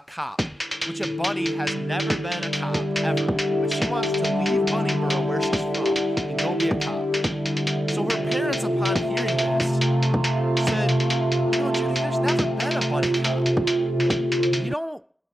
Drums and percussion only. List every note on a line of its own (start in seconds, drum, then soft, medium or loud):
0.39 kick loud
0.39 closed hi-hat medium
0.60 closed hi-hat medium
0.71 closed hi-hat soft
0.81 closed hi-hat medium
1.03 closed hi-hat medium
1.24 closed hi-hat medium
1.46 closed hi-hat soft
1.67 closed hi-hat medium
2.00 closed hi-hat medium
2.10 kick loud
2.10 closed hi-hat medium
2.32 closed hi-hat soft
2.43 closed hi-hat soft
2.53 closed hi-hat medium
2.74 kick medium
2.74 closed hi-hat soft
2.96 closed hi-hat medium
3.17 closed hi-hat soft
3.29 kick loud
3.39 closed hi-hat medium
3.71 closed hi-hat medium
3.82 kick loud
3.82 closed hi-hat medium
4.03 closed hi-hat soft
4.14 closed hi-hat soft
4.25 closed hi-hat medium
4.46 closed hi-hat soft
4.67 closed hi-hat medium
4.89 closed hi-hat soft
5.10 closed hi-hat medium
5.43 closed hi-hat medium
5.53 kick loud
5.53 closed hi-hat medium
5.74 closed hi-hat soft
5.86 closed hi-hat soft
5.96 closed hi-hat medium
6.17 kick medium
6.17 closed hi-hat soft
6.39 closed hi-hat medium
6.60 closed hi-hat soft
6.71 kick loud
6.81 closed hi-hat medium
7.14 closed hi-hat medium
7.24 kick loud
7.24 closed hi-hat medium
7.46 closed hi-hat soft
7.57 closed hi-hat soft
7.67 closed hi-hat medium
7.88 closed hi-hat soft
8.10 closed hi-hat medium
8.31 closed hi-hat soft
8.53 closed hi-hat medium
8.86 closed hi-hat medium
8.96 kick loud
8.96 closed hi-hat medium
9.17 closed hi-hat soft
9.28 closed hi-hat soft
9.39 closed hi-hat medium
9.60 kick medium
9.60 closed hi-hat soft
9.81 closed hi-hat medium
10.03 closed hi-hat medium
10.14 kick medium
10.24 closed hi-hat medium
10.57 closed hi-hat medium
10.67 kick loud
10.67 closed hi-hat medium
10.89 closed hi-hat medium
11.00 closed hi-hat soft
11.10 closed hi-hat medium
11.32 closed hi-hat medium
11.53 closed hi-hat medium
11.74 closed hi-hat medium
11.96 closed hi-hat medium
12.28 closed hi-hat medium
12.39 kick loud
12.39 closed hi-hat medium
12.60 closed hi-hat soft
12.71 closed hi-hat soft
12.81 closed hi-hat medium
13.03 kick medium
13.03 closed hi-hat medium
13.14 closed hi-hat soft
13.24 closed hi-hat medium
13.46 closed hi-hat medium
13.57 kick medium
13.67 closed hi-hat medium
14.00 closed hi-hat medium
14.10 kick loud
14.10 closed hi-hat medium
14.32 closed hi-hat soft
14.43 closed hi-hat soft
14.53 closed hi-hat medium